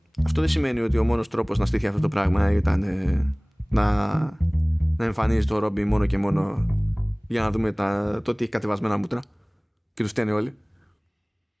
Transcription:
0.18 D#2
0.46 D#2
0.73 muted fingered electric bass stroke
0.89 C#2
1.43 muted fingered electric bass stroke
1.55 A#1
1.97 D#3
2.25 E2
2.36 D#2
2.63 D#2
2.91 muted fingered electric bass stroke
3.05 C#2
3.60 muted fingered electric bass stroke
3.71 A#1
4.14 D#3
4.41 E2
4.53 D#2
4.80 D#2
5.07 muted fingered electric bass stroke
5.22 C#2
5.77 muted fingered electric bass stroke
5.89 A#1
6.31 D#3
6.58 A1
6.69 G#1
6.97 G#1
7.24 muted fingered electric bass stroke
7.39 F#1
7.93 muted fingered electric bass stroke
8.05 D#2
8.48 G#2
8.75 A1

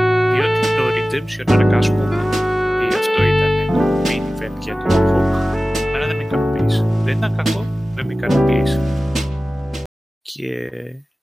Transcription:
Already playing: A1 F#3 A3 C#4 D4 E4 F#4
0.40 A4
0.63 snare, hi-hat pedal
1.47 G#1 F#3 G#3 B3 D4 F#4, brush sweep, snare
2.11 F#4
2.32 snare, hi-hat pedal
2.89 muted upright bass stroke, snare
2.95 A4
3.18 G1, brush sweep
3.69 F3 A3
3.74 B3 D4
3.80 G4
4.05 snare, hi-hat pedal
4.69 F#4
4.85 F#1 F#3 A3
4.90 C#4 E4, brush sweep, snare
4.96 A4
5.53 A4
5.75 snare, hi-hat pedal
6.02 A1
6.31 C#2 A3 C#4 F#4
6.59 A1, brush sweep
7.46 snare, hi-hat pedal
8.01 B1
8.27 C#2 G3 B3, brush sweep, snare
8.31 C#4 E4
8.37 G4
9.15 snare, hi-hat pedal
9.73 snare

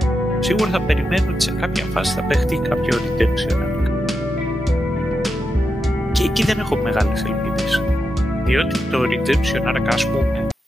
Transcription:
Already playing: C#3 F#3 A3 C#4 F#4
0.01 A1 A2 F#4 B4, kick, closed hi-hat
0.30 C#4
0.45 A1
0.59 F#4 A4, snare, closed hi-hat
0.88 A1 C#4, kick
1.17 A1 A3, kick, closed hi-hat
1.46 C#4
1.76 A3, snare, closed hi-hat
2.05 F#1 F#4 A4
2.34 E1 E2 D3 G3 B3 E4 B4, kick, closed hi-hat
2.63 D4
2.77 E1
2.92 E4, snare, closed hi-hat
3.21 E1 D4, kick
3.50 G3 D5, kick, closed hi-hat
3.79 B1 D4, kick
4.09 G3, snare, closed hi-hat
4.38 E4
4.67 E1 E2 A3 B4, kick, closed hi-hat
4.96 D4
5.11 E1
5.25 E4 A4, snare, closed hi-hat
5.54 E1 D4 G4, kick
5.83 E1 G3, kick, closed hi-hat
6.12 D4, kick
6.42 G3, snare, closed hi-hat
6.71 G1 E4 B4
7.00 A1 A2 C#3 F#3 E4 C#5, kick, closed hi-hat
7.29 C#4
7.44 A1
7.58 E4, snare, closed hi-hat
7.87 A1 C#4, kick
8.16 A3 E5, kick, closed hi-hat
8.45 E2 C#4, kick
8.75 A3, snare, closed hi-hat
9.04 E4 B4
9.33 A1 A2 C#5, kick, closed hi-hat
9.62 C#4
9.78 A1
9.91 E4, snare, closed hi-hat
10.21 A1 C#4, kick

